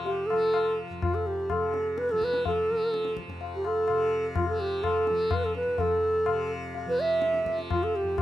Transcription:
Already playing: F2 C3 F3
0.04 G4, tabla tin
0.26 A4, tabla na
0.31 F3
0.54 tabla na
0.90 F2
1.02 F4, tabla na, tabla ge
1.15 A4
1.27 G4
1.49 C3 A4, tabla na, tabla ge
1.74 tabla te
1.98 B4, tabla te
2.09 F3 A4, tabla te
2.22 B4, tabla ke
2.33 tabla te
2.45 A4, tabla tin, tabla ge
2.70 F3
2.94 tabla te
3.05 tabla te
3.17 tabla ke
3.28 F2, tabla te
3.41 tabla tin
3.56 G4
3.65 A4, tabla na
3.88 C3, tabla na
4.36 F4, tabla na, tabla ge
4.49 F3 A4
4.60 G4
4.83 A4, tabla na, tabla ge
5.07 F3, tabla te
5.31 B4, tabla na, tabla ge
5.44 A4
5.55 B4, tabla te
5.67 F2
5.78 A4, tabla tin, tabla ge
6.26 C3, tabla na
6.75 tabla tin
6.86 F3 B4
7.00 E5
7.22 tabla te
7.34 tabla te
7.43 F3, tabla ke
7.59 tabla te
7.71 F4, tabla na, tabla ge
7.83 A4
7.96 G4
8.03 F2
8.18 A4, tabla na, tabla ge

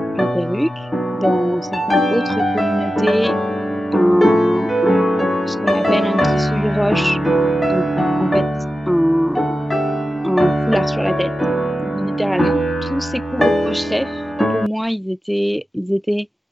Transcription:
Already playing: A2 E3 A3 C#4 E4 A4 B4 C#5
0.18 B2 F#4 D5
0.92 F#3 B3 D4
1.23 F#3 B3 D4 F#5
1.73 A5
1.90 D5 G5
1.95 F#3 B3 D4
2.29 G2
2.39 F#5
2.57 E5
2.96 G3 A3 D4
3.07 D5
3.24 C#5
3.28 G3 A3 D4
3.93 G3 A3 D4
4.21 A2 A4
4.26 C#4
4.69 B4
4.86 F#3 A3 C#4 A4
5.19 F#3 A3 C#4 C#5
5.67 D5
5.85 F#3 A3 C#4 E5
6.18 D2 D5
6.23 F#4
6.90 E3 F#3 D4
7.25 E3 F#3 D4 B4
7.62 E5
7.97 E3 F#3 D4 F#5
8.32 D2 F#4 D5
9.35 D3 A3 D4 A4 F#5
9.70 G4 E5
10.37 D2 F#4 D5
10.72 F#4 D5
11.05 E4 C#5
11.39 F#3 B3 D4 B4
12.38 E2 D4 B4
13.39 E3 G#3 D4 G#4 D5
14.39 A2 E4 C#5

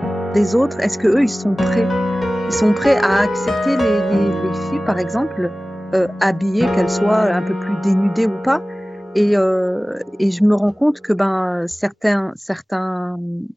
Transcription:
Already playing: F#2 A#3 F4 F#4 G#4
0.02 F#2 F#3 A#3
1.58 F#2 F#3 B3 C#5
1.90 B4
2.22 A#4
2.53 A#4
2.84 G#4
3.10 A#4
3.16 B4
3.48 D#5
3.79 C#5
4.12 F#2 D#3 A#3
6.61 F#3 F4
6.65 G#4 A#4

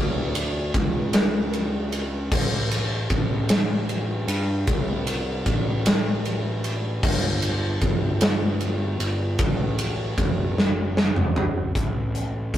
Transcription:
Already playing: D2
0.35 ride
0.74 C#2, kick, ride
1.13 snare, ride
1.53 ride
1.92 ride
2.32 A1, kick, crash
2.71 ride
3.10 A1, kick, ride
3.49 snare, ride
3.89 ride
4.28 G2, ride
4.67 C2, kick, ride
5.07 ride
5.46 A1, kick, ride
5.86 snare, ride
6.25 ride
6.64 ride
7.03 G1, kick, crash
7.42 ride
7.81 G1, kick, ride
8.21 snare, ride
8.61 ride
8.99 G1, ride
9.39 A1, kick, ride
9.79 ride
10.18 F#1, kick, ride
10.58 snare
10.97 snare
11.16 mid tom
11.36 floor tom
11.75 A1, kick, closed hi-hat
12.15 closed hi-hat
12.54 kick, closed hi-hat

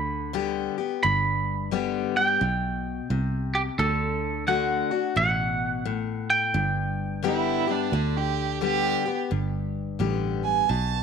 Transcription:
Already playing: D2 D3 B5
0.33 D3 G3 B3 G4
0.78 B3 G4
1.03 G1 G2 B5
1.71 D3 G3 B3 G4
2.16 B3 G4 G5
2.41 B1 B2
3.10 C2 C3
3.55 G4
3.79 D2 D3 A4
4.47 D3 A3 D4 F#4 F#5
4.91 D4 F#4
5.16 A1 B2 F#5
5.85 A2
6.30 G5
6.54 G1 G2
7.23 D3 G3 B3 E4 G4
7.67 B3 D4 G4
7.92 D2 D3
8.17 G4
8.61 D3 G3 B3 G4
9.06 B3 G4
9.31 G1 G2
9.99 A1 D3 G3 B3 G4
10.44 B3 G#5
10.69 B1 B2 A5

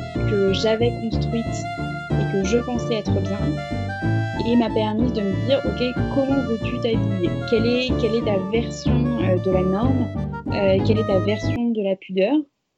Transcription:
Already playing: E5
0.01 F5
0.15 A#1 A#2 D3 F3 A#3 F4 D5
0.47 F1 F2 D3 F3 A#3 F4 C#5
0.63 D5
0.79 A#1 A#2 D3 F3 A#3 F4 F5
1.12 D2 D3 F3 A3 D4 F4 F5
1.32 E5
1.45 A1 A2 D3 F3 A3 D4 F4
1.64 F5
1.77 D2 D3 F3 A3 D4 F4
2.10 D2 D3 F3 A#3 D4 F4 E5 G5
2.42 D2 D3 F3 A#3 D4 F4 D5 F5
2.60 D5
2.74 D2 D3 F3 A#3 D4 F4 D5
3.06 G1 G2 D3 G3 A#3 D4 G4 D5
3.25 E5
3.39 D2 D3 G3 A#3 D4 G4 E5
3.57 F5
3.70 G1 G2 D3 G3 A#3 D4 G4
3.89 G5
4.02 A1 A2 C#3 E3 A3 C#4 E4 E5
4.33 E1 E2 C#3 E3 A3 C#4 E4 A5
4.53 A#5
4.66 A1 A2 C#3 E3 A3 C#4 E4 A5
4.98 D2 D3 F3 A3 D4 E4 D5
5.17 E5
5.30 A1 A2 D3 F3 A3 D4 E4
5.49 F5
5.63 D2 D3 F3 A3 D4 E4
5.96 A#1 A#2 D3 F3 A#3 D4 F4 D5 G5
6.28 F1 F2 D3 F3 A#3 D4 F4 F5
6.46 D5
6.61 A#1 A#2 D3 F3 A#3 D4 F4 D5
6.93 A1 A2 C#3 E3 A3 C#4 E4 C#5
7.10 E5
7.25 E1 E2 C#3 E3 A3 C#4 E4 E5
7.41 F5
7.57 A1 A2 C#3 E3 A3 C#4 E4
7.74 E5
7.89 D2 D3 F3 A3 D4 F4 D5
8.21 A1 A2 D3 F3 A3 D4 F4 A#4
8.39 A4
8.54 D2 D3 F3 A3 D4 F4 D5
8.85 D2 D3 F3 A3 D4 F4
9.04 C#5
9.19 A1 A2 D3 F3 A3 D4 F4
9.36 D5
9.51 D2 D3 F3 A3 D4 F4
9.83 G1 G2 D3 G3 A#3 D4 G4 E5
10.14 D2 D3 G3 A#3 D4 G4 D5
10.33 A#4
10.46 G1 G2 D3 G3 A#3 D4 G4 A#4
10.63 F1 F#1
10.70 F#1 G1
10.78 G#1 G#2 E3 G#3 B3 E4 G#4
10.96 D#5
11.10 G#1 G#2 E3 G#3 B3 E4 G#4
11.28 E5
11.42 G#1 G#2 E3 G#3 B3 E4 G#4

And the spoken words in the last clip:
que j'avais construite et que je pensais être bien, et m'a permis de me dire, OK, comment veux-tu t'habiller? Quelle est, quelle est ta version euh, de la norme? Euh, Quelle est ta version de la pudeur?